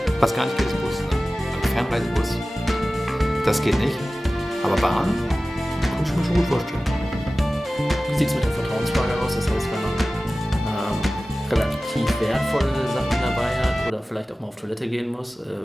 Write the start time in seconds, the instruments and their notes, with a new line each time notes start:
Already playing: string section F4
0.06 fingered electric bass G1, string section G3 D4 A#4 G5, alto saxophone A#4, kick, closed hi-hat, muted conga
0.21 closed hi-hat
0.33 open hi-hat
0.47 closed hi-hat
0.59 kick, snare, clap, high conga
0.73 fingered electric bass A1, closed hi-hat, high conga
0.85 fingered electric bass F1, open hi-hat
0.99 fingered electric bass G1, closed hi-hat
1.10 fingered electric bass F1, string section F3 C4 E4 G4 A4 E5, alto saxophone A4, kick, closed hi-hat, muted conga
1.26 closed hi-hat
1.38 fingered electric bass F1, alto saxophone G4, open hi-hat
1.52 closed hi-hat
1.63 fingered electric bass C2, kick, snare, clap, high conga
1.65 clap
1.78 closed hi-hat
1.89 fingered electric bass A#1, string section A#3 D4 A4 F5, alto saxophone F4, open hi-hat, muted conga, low conga
2.04 closed hi-hat
2.15 kick, closed hi-hat, muted conga
2.30 fingered electric bass A#1, closed hi-hat
2.42 open hi-hat
2.56 fingered electric bass A#1, closed hi-hat
2.68 alto saxophone A4, kick, snare, clap, high conga
2.82 fingered electric bass A1, closed hi-hat, high conga
2.94 fingered electric bass A#1, open hi-hat
3.07 fingered electric bass C2, closed hi-hat
3.19 fingered electric bass D2, string section D3 C4 F4 A4 E5, alto saxophone A4, kick, closed hi-hat, muted conga
3.35 closed hi-hat
3.46 fingered electric bass D2, open hi-hat
3.60 closed hi-hat
3.72 fingered electric bass C2, alto saxophone G4, kick, snare, clap, high conga
3.86 closed hi-hat
3.97 alto saxophone F4, open hi-hat, muted conga, low conga
4.13 closed hi-hat
4.24 fingered electric bass G1, string section G3 A#3 D4 G4 A#4 D5, kick, closed hi-hat, muted conga
4.39 closed hi-hat
4.51 open hi-hat
4.66 closed hi-hat
4.78 kick, snare, clap, high conga
4.91 fingered electric bass A1, closed hi-hat, high conga
5.03 fingered electric bass F1, open hi-hat
5.18 fingered electric bass G1, closed hi-hat
5.28 fingered electric bass F1, string section F3 C4 E4 G4 A4 E5, alto saxophone E4, kick, closed hi-hat, muted conga
5.45 closed hi-hat
5.56 fingered electric bass F1, open hi-hat
5.71 closed hi-hat
5.83 fingered electric bass C2, kick, snare, clap, high conga
5.85 clap
5.97 closed hi-hat
6.08 fingered electric bass A#1, string section F3 A#3 D4 A#4 F5, alto saxophone D4, open hi-hat, muted conga, low conga
6.17 alto saxophone E4
6.22 alto saxophone D4, closed hi-hat
6.35 kick, snare, muted conga
6.48 fingered electric bass A#1, snare
6.74 fingered electric bass A#1, high tom
6.86 fingered electric bass C2, string section C3 A#3 D4 E4 A4 E5, kick, clap, mid tom, high conga
7.00 fingered electric bass A#1, high conga
7.12 fingered electric bass A#1, floor tom, high conga
7.26 fingered electric bass C2, floor tom
7.38 fingered electric bass D2, string section D3 A3 C4 F4 A4 A5, alto saxophone D5, kick, closed hi-hat, muted conga
7.52 closed hi-hat
7.64 alto saxophone C5, clap, open hi-hat
7.78 fingered electric bass D3, closed hi-hat
7.90 kick, snare, clap, high conga
8.04 closed hi-hat
8.17 fingered electric bass D2, open hi-hat, low conga
8.31 closed hi-hat
8.42 fingered electric bass G1, string section G3 D4 G4 A#4 G5, alto saxophone A#4, kick, closed hi-hat, muted conga
8.56 fingered electric bass A#1, closed hi-hat
8.69 open hi-hat, low conga
8.83 fingered electric bass A1, closed hi-hat
8.95 fingered electric bass G1, kick, snare, clap, high conga
9.09 closed hi-hat, high conga
9.21 fingered electric bass G1, open hi-hat
9.35 closed hi-hat
9.47 fingered electric bass F1, string section F3 F4 G4 A4 F5, alto saxophone G4, kick, closed hi-hat, muted conga
9.62 closed hi-hat
9.74 alto saxophone A4, clap, open hi-hat
9.86 fingered electric bass F1, closed hi-hat
9.99 kick, snare, clap
10.00 clap, high conga
10.13 fingered electric bass A1, closed hi-hat
10.25 fingered electric bass A1, string section A3 C#4 G4 A4 A5, open hi-hat, low conga
10.41 closed hi-hat
10.52 kick, closed hi-hat, muted conga, low conga
10.66 closed hi-hat
10.78 open hi-hat
10.91 fingered electric bass A1, closed hi-hat
11.04 kick, snare, clap, high conga
11.18 closed hi-hat, high conga
11.29 fingered electric bass C#2, open hi-hat
11.44 closed hi-hat
11.55 fingered electric bass D2, string section D3 C4 F4 C5 C6, alto saxophone D5, kick, closed hi-hat, muted conga
11.70 closed hi-hat
11.82 alto saxophone C5, clap, open hi-hat
11.96 fingered electric bass D3, closed hi-hat
12.08 alto saxophone D5, kick, snare, clap, high conga
12.10 clap
12.23 closed hi-hat
12.34 fingered electric bass D2, alto saxophone E5, open hi-hat, muted conga, low conga
12.49 closed hi-hat
12.59 fingered electric bass A#1, string section A#3 D4 A4 A5, alto saxophone D5, kick, closed hi-hat, muted conga
12.74 fingered electric bass D2, closed hi-hat
12.86 open hi-hat, low conga
13.00 fingered electric bass C2, closed hi-hat
13.12 fingered electric bass A#1, alto saxophone F5, kick, snare, clap, high conga
13.26 closed hi-hat, high conga
13.38 fingered electric bass G1, alto saxophone E5, open hi-hat
13.51 closed hi-hat
13.62 fingered electric bass F1, string section F3 E4 G4 A4 G5, kick, closed hi-hat, muted conga
13.78 closed hi-hat